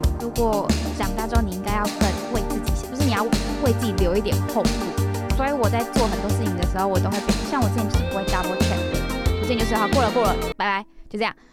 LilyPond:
<<
  \new Staff \with { instrumentName = "Lead electric guitar" } { \time 4/4 \key g \minor \tempo 4 = 91 r1 | r1 | r1 | c''4. bes'8 a'8 g'8 bes'8 a'8 | }
  \new Staff \with { instrumentName = "Supersaw synth" } { \time 4/4 \key g \minor << { <ees f'>1 | r1 | r1 | f1 | } \\ { <bes d' g'>1~ | <bes d' g'>1~ | <bes d' g'>1 | <bes c' ees'>1 | } >> }
  \new Staff \with { instrumentName = "Synth arpeggio sound" } { \time 4/4 \key g \minor g16 g'16 g16 d'16 g16 ees'16 g16 g'16 g16 d'16 g16 ees'16 g16 g'16 g16 d'16 | g16 g'16 g16 bes'16 g16 d'16 g16 g'16 g16 bes'16 g16 d'16 g16 g'16 g16 bes'16 | g16 d'16 g16 g'16 g16 bes'16 g16 d'16 g16 g'16 g16 bes'16 g16 d'16 g16 g'16 | f16 c'16 f16 ees'16 f16 f'16 f16 c'16 f16 ees'16 f16 f'16 f16 c'16 f16 ees'16 | }
  \new Staff \with { instrumentName = "Analog synth bass" } { \clef bass \time 4/4 \key g \minor ees,8 ees,,8 ees,8 ees,,8 ees,8 ees,,8 ees,8 ees,,8 | g,,8 g,8 g,,8 g,8 g,,8 g,8 g,,8 g,8 | g,,8 g,8 g,,8 g,8 g,,8 g,8 g,,8 g,8 | f,8 f,,8 f,8 f,,8 f,8 f,,8 f,8 f,,8 | }
  \new DrumStaff \with { instrumentName = "Drums" } \drummode { \time 4/4 <hh bd>16 hh16 hh16 hh16 <hh sn>16 hh16 hh16 hh16 <hh bd>16 hh16 hh16 <hh sn>16 <hh sn>16 hh16 hh16 hh16 | <hh bd>16 hh16 <hh sn>16 hh16 <hh sn>16 hh16 hh16 hh16 <hh bd>16 hh16 hh16 hh16 <hh sn>16 hh16 hh16 hh16 | <hh bd>16 hh16 hh16 hh16 <hh sn>16 hh16 hh16 hh16 <hh bd>16 hh16 hh16 <hh sn>16 <hh sn>16 hh16 hh16 hh16 | <hh bd>16 hh16 <hh sn>16 hh16 <hh sn>16 hh16 hh16 hh16 <hh bd>16 hh16 hh16 hh16 <hh sn>16 hh16 hh16 hh16 | }
>>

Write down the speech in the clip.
如果长大之后，你应该要更为自己想，就是你要为自己留一点后路。所以我在做很多事情的时候，我都会变。像我之前就是不会 double check 的人，我之前就是好过了过了，拜拜，就这样。